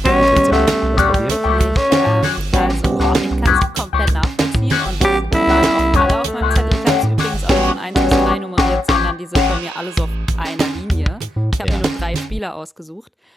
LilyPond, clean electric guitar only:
\new Staff \with { instrumentName = "Clean electric guitar" } { \time 4/4 \key a \mixolydian \tempo 4 = 97 <g' cis'' fis''>16 r8 <g' cis'' fis''>16 r8 <g' cis'' fis''>16 r8 <g' cis'' g''>16 r8 <g' cis'' fis''>16 r16 <g' cis'' fis''>16 r16 | <g' cis'' fis''>16 r8 <g' cis'' fis''>16 r8 <g' cis'' fis''>16 r8 <g' cis'' g''>16 r4 <g' cis'' fis''>16 r16 | <g' cis'' fis''>16 r8 <g' cis'' fis''>16 r8 <g' cis'' fis''>16 r8 <g' cis'' g''>16 r8 <g' cis'' fis''>16 r16 <g' cis'' fis''>16 r16 | <g' cis'' fis''>8 r16 <g' cis'' fis''>16 <g' cis'' fis''>8 r16 <g' cis'' fis''>8 <g' cis'' g''>8 r16 <g' cis'' fis''>8 r8 |
r1 | }